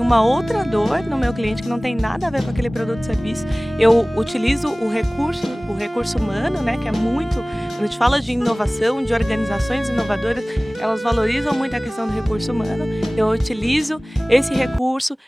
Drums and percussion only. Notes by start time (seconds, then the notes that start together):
0.09 kick, closed hi-hat
0.47 closed hi-hat
0.86 snare, closed hi-hat
1.23 kick, closed hi-hat
1.46 snare
1.62 closed hi-hat
1.99 kick, closed hi-hat
2.21 closed hi-hat
2.37 snare, closed hi-hat
2.58 kick
2.75 closed hi-hat
3.13 kick, closed hi-hat
3.51 kick, closed hi-hat
3.90 snare, closed hi-hat
4.27 closed hi-hat
4.48 kick
4.67 closed hi-hat
5.03 kick, closed hi-hat
5.41 snare, closed hi-hat
5.79 closed hi-hat
6.18 kick, closed hi-hat
6.56 closed hi-hat
6.94 snare, closed hi-hat
7.31 kick, closed hi-hat
7.70 snare, closed hi-hat
8.07 kick, closed hi-hat
8.28 closed hi-hat
8.45 snare, closed hi-hat
8.66 kick
8.84 closed hi-hat
9.22 kick, closed hi-hat
9.60 kick, closed hi-hat
9.98 snare, closed hi-hat
10.36 open hi-hat
10.57 kick, snare
10.75 snare, closed hi-hat
11.12 kick, closed hi-hat
11.49 snare, closed hi-hat
11.88 open hi-hat
12.26 kick, closed hi-hat
12.64 closed hi-hat
13.03 snare, closed hi-hat
13.40 kick, closed hi-hat
13.62 snare
13.79 snare, closed hi-hat
14.16 kick, closed hi-hat
14.54 snare, closed hi-hat
14.74 kick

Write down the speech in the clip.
uma outra dor no meu cliente que não tem nada a ver com aquele produto ou serviço. Eu utilizo o recurso, o recurso humano, né, que é muito, quando a gente fala de inovação, de organizações inovadoras, elas valorizam muito a questão do recurso humano. Então eu utilizo esse recurso